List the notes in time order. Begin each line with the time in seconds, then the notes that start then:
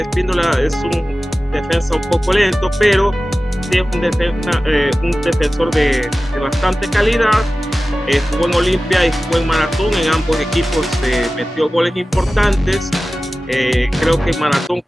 Already playing: F#2 C#3 G#3 C#4 G#4 F#5, riser
0.13 kick, closed hi-hat
0.33 closed hi-hat
0.43 closed hi-hat, shaker
0.53 kick, closed hi-hat
0.73 G#4, closed hi-hat
0.93 kick, closed hi-hat
1.23 closed hi-hat
1.33 kick, closed hi-hat
1.53 G#4
1.73 kick, closed hi-hat
1.92 G#4, closed hi-hat
2.03 closed hi-hat
2.13 kick, closed hi-hat
2.23 shaker
2.33 closed hi-hat
2.53 D3 F#3 A3 D5, kick, closed hi-hat
2.73 shaker
2.79 D4, closed hi-hat
2.93 kick, closed hi-hat
3.13 A4 B4
3.33 kick, closed hi-hat
3.53 closed hi-hat
3.63 closed hi-hat, shaker
3.73 kick, closed hi-hat
3.93 B4, closed hi-hat
4.12 kick, closed hi-hat
4.43 closed hi-hat
4.52 kick, closed hi-hat
4.72 A4
4.92 kick, closed hi-hat
5.12 A4, closed hi-hat
5.23 closed hi-hat
5.33 kick, closed hi-hat
5.43 shaker
5.53 closed hi-hat
5.72 B2 F#3 D4 F#5, kick, snare, closed hi-hat
5.90 B4, shaker
6.03 closed hi-hat
6.13 kick, snare, closed hi-hat
6.33 D5
6.53 kick, snare, closed hi-hat
6.73 closed hi-hat
6.83 closed hi-hat, shaker
6.93 kick, snare, closed hi-hat
7.13 D5, closed hi-hat
7.33 kick, snare, closed hi-hat
7.63 closed hi-hat
7.73 kick, snare, closed hi-hat
7.93 C#5
8.12 kick, snare, closed hi-hat
8.33 C#5, closed hi-hat
8.43 closed hi-hat
8.53 kick, snare, closed hi-hat
8.63 shaker
8.73 closed hi-hat
8.92 F#5, kick, snare, closed hi-hat
9.13 snare, shaker
9.23 closed hi-hat
9.32 kick, snare, closed hi-hat
9.52 D5, snare
9.72 kick, snare, closed hi-hat
9.92 snare, closed hi-hat
10.03 closed hi-hat, shaker
10.13 kick, snare, closed hi-hat
10.33 D5, snare, closed hi-hat
10.53 kick, snare, closed hi-hat
10.63 snare
10.73 snare, shaker
10.83 snare, closed hi-hat
10.93 kick, snare, closed hi-hat
11.03 snare
11.12 E5, snare
11.23 snare
12.13 F#1 C#3 F#3 C#4, kick, closed hi-hat, crash, impact
12.23 E1 F#4
12.43 F#1, closed hi-hat
12.53 closed hi-hat
12.73 C#4 F#4 F#5, open hi-hat
12.93 snare, closed hi-hat
13.13 C#4 F#4 F#5, closed hi-hat
13.23 closed hi-hat, shaker
13.33 closed hi-hat
13.53 closed hi-hat
13.73 kick, closed hi-hat
13.93 F#1, snare
14.03 closed hi-hat
14.13 closed hi-hat
14.33 C#4 F#4 F#5, open hi-hat
14.53 snare, closed hi-hat